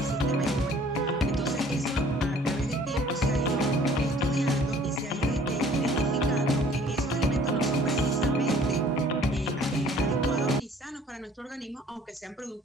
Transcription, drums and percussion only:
0.09 closed hi-hat, low conga
0.20 kick, closed hi-hat, high conga
0.34 claves
0.44 snare, closed hi-hat, high conga
0.57 kick, snare, low conga
0.70 closed hi-hat, high conga, claves
0.95 closed hi-hat, high conga
1.21 kick, closed hi-hat, high conga, low conga, claves
1.34 kick
1.47 snare, closed hi-hat, high conga
1.59 snare, closed hi-hat
1.72 closed hi-hat, high conga, claves
1.86 snare, high conga
1.96 kick, closed hi-hat, claves
2.11 low conga
2.21 kick, closed hi-hat, high conga
2.36 claves
2.46 snare, closed hi-hat, high conga
2.59 kick, low conga
2.71 closed hi-hat, high conga, claves
2.97 kick, closed hi-hat
3.10 closed hi-hat
3.22 kick, closed hi-hat, high conga, low conga, claves
3.35 kick
3.46 snare, closed hi-hat, high conga
3.60 snare, closed hi-hat
3.72 closed hi-hat, high conga, claves
3.86 snare
3.98 kick, open hi-hat, claves
4.10 closed hi-hat, low conga
4.23 kick, closed hi-hat, high conga
4.37 claves
4.48 snare, closed hi-hat, high conga
4.61 kick, low conga
4.73 closed hi-hat, high conga, claves
4.85 high conga
4.98 closed hi-hat
5.23 kick, closed hi-hat, high conga, low conga, claves
5.36 kick
5.47 closed hi-hat, high conga
5.61 snare, closed hi-hat
5.73 snare, closed hi-hat, high conga, claves
5.87 snare, high conga
5.98 kick, closed hi-hat, claves
6.23 kick, closed hi-hat
6.37 claves
6.48 snare, closed hi-hat, high conga
6.61 kick
6.72 closed hi-hat, low conga, claves
6.86 low conga
6.98 kick, closed hi-hat, low conga
7.10 closed hi-hat, low conga
7.22 kick, closed hi-hat, high conga, low conga, claves
7.36 kick
7.48 closed hi-hat, high conga
7.61 snare, closed hi-hat
7.74 snare, closed hi-hat, high conga, claves
7.88 snare, high conga
7.98 kick, open hi-hat, claves
8.12 closed hi-hat
8.23 kick, closed hi-hat
8.35 claves
8.48 snare, closed hi-hat, high conga
8.62 kick, snare, low conga
8.73 closed hi-hat, high conga, claves
8.87 high conga
8.99 closed hi-hat, high conga
9.23 kick, closed hi-hat, high conga, low conga, claves
9.36 kick
9.48 closed hi-hat, high conga
9.61 snare, closed hi-hat
9.73 snare, closed hi-hat, high conga, claves
9.87 snare, high conga
9.99 kick, closed hi-hat, claves
10.11 low conga
10.23 kick, closed hi-hat, high conga
10.38 claves
10.49 snare, closed hi-hat, high conga

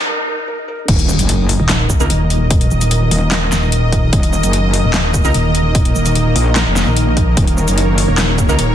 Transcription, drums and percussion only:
0.88 kick, closed hi-hat, crash
0.99 closed hi-hat
1.09 shaker
1.19 closed hi-hat, shaker
1.29 closed hi-hat
1.49 open hi-hat
1.69 snare, clap, closed hi-hat
1.90 kick, shaker
2.00 shaker
2.10 closed hi-hat
2.30 closed hi-hat
2.51 kick, closed hi-hat
2.61 closed hi-hat
2.71 shaker
2.81 closed hi-hat, shaker
2.91 closed hi-hat
3.11 open hi-hat
3.32 snare, clap, closed hi-hat
3.52 snare, shaker
3.72 closed hi-hat
3.92 kick, closed hi-hat
4.13 kick, closed hi-hat
4.23 closed hi-hat
4.33 shaker
4.43 closed hi-hat, shaker
4.53 closed hi-hat
4.74 open hi-hat
4.94 snare, clap, closed hi-hat
5.14 kick, shaker
5.25 shaker
5.34 closed hi-hat
5.55 closed hi-hat
5.75 kick, closed hi-hat
5.85 closed hi-hat
5.95 shaker
6.06 closed hi-hat, shaker
6.15 closed hi-hat
6.36 open hi-hat
6.56 snare, clap, closed hi-hat
6.76 snare, shaker
6.96 closed hi-hat
7.17 kick, closed hi-hat
7.37 kick, closed hi-hat
7.47 closed hi-hat
7.57 shaker
7.68 closed hi-hat, shaker
7.78 closed hi-hat
7.98 open hi-hat
8.18 snare, clap, closed hi-hat
8.38 kick, shaker
8.49 shaker
8.59 closed hi-hat

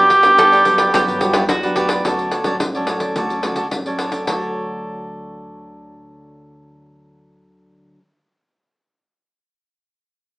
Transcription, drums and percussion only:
0.10 pandeiro
0.23 pandeiro
0.38 pandeiro
0.53 pandeiro
0.65 pandeiro
0.78 pandeiro
0.94 pandeiro
1.08 pandeiro
1.21 pandeiro
1.33 pandeiro
1.49 pandeiro
1.63 pandeiro
1.76 pandeiro
1.89 pandeiro
2.05 pandeiro
2.19 pandeiro
2.31 pandeiro
2.44 pandeiro
2.60 pandeiro
2.75 pandeiro
2.87 pandeiro
3.00 pandeiro
3.16 pandeiro
3.30 pandeiro
3.43 pandeiro
3.56 pandeiro
3.71 pandeiro
3.86 pandeiro
3.99 pandeiro
4.12 pandeiro
4.27 pandeiro

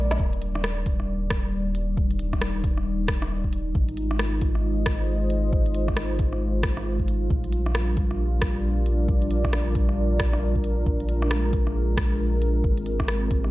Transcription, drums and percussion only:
0.11 snare, closed hi-hat
0.20 kick
0.33 closed hi-hat
0.42 closed hi-hat
0.55 cross-stick
0.64 cross-stick
0.86 kick, closed hi-hat
1.00 cross-stick
1.30 kick, cross-stick, closed hi-hat
1.75 closed hi-hat
1.97 kick
2.11 closed hi-hat
2.19 closed hi-hat
2.33 kick, cross-stick, closed hi-hat
2.41 cross-stick
2.64 kick, closed hi-hat
2.77 cross-stick
3.08 kick, cross-stick, closed hi-hat
3.22 cross-stick
3.44 kick
3.53 closed hi-hat
3.75 kick
3.89 closed hi-hat
3.97 closed hi-hat
4.11 cross-stick
4.19 cross-stick
4.41 kick, closed hi-hat
4.55 cross-stick
4.86 kick, cross-stick, closed hi-hat
5.30 closed hi-hat
5.53 kick
5.66 closed hi-hat
5.75 closed hi-hat
5.88 kick, cross-stick, closed hi-hat
5.97 cross-stick
6.19 kick, closed hi-hat
6.33 cross-stick
6.63 kick, cross-stick, closed hi-hat
6.77 cross-stick
7.00 kick
7.08 closed hi-hat
7.30 kick
7.44 closed hi-hat
7.52 closed hi-hat
7.66 cross-stick
7.75 cross-stick
7.97 kick, closed hi-hat
8.11 cross-stick
8.42 kick, cross-stick, closed hi-hat
8.86 closed hi-hat
9.08 kick
9.22 closed hi-hat
9.31 closed hi-hat
9.44 kick, cross-stick, closed hi-hat
9.53 cross-stick
9.75 kick, closed hi-hat
9.89 cross-stick
10.20 kick, cross-stick, closed hi-hat
10.33 cross-stick
10.56 kick
10.64 closed hi-hat
10.86 kick
11.00 closed hi-hat
11.09 closed hi-hat
11.22 cross-stick
11.31 cross-stick
11.53 kick, closed hi-hat
11.67 cross-stick
11.97 kick, cross-stick, closed hi-hat
12.42 closed hi-hat
12.64 kick
12.77 closed hi-hat
12.86 closed hi-hat
13.00 kick, cross-stick, closed hi-hat
13.08 cross-stick
13.31 kick, closed hi-hat
13.44 cross-stick

